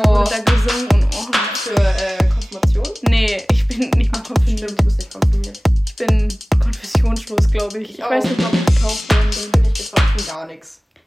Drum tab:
CC |------------------------------------------------|x-----------------------------------------------|------------------------------------------------|------------------------------------------------|
HH |x--x--o--x--x--x--o--x--x--x--o--x--x--x--o--x--|x--x--x--x--x--x--x--x--x--x--x--x--x--x--x--x--|x--x--x--x--x--x--x--x--x--x--x--x--x--x--x--x--|x--x--x--x--x--x--x--x--x--x--x--x--x--x--x--x--|
CP |------------x-----x-----------------x-----------|------------------------------------------------|------------------------------------------------|------------------------------------------------|
SD |------------------------------------------------|------------------------------------------------|------------------------------------------------|------------------------------------------------|
BD |o-----------o-----------o-----------------------|o-----------o-----------o-----------o-----------|o-----------o-----------o-----------o-----------|o-----------o-----------o-----------o-----------|

CC |------------------------------------------------|x-----------------------------------------------|
HH |x--x--x--x--x--x--x--x--------------------------|x--x--o--x--x--x--o--x--x--x--o--x--x--x--o--x--|
CP |------------------------------------------------|------------x-----------------------x-----------|
SD |------------------------------------o---o---o---|------------------------------------------------|
BD |o-----------o-----------------------------------|o-----------o-----------o-----------o-----------|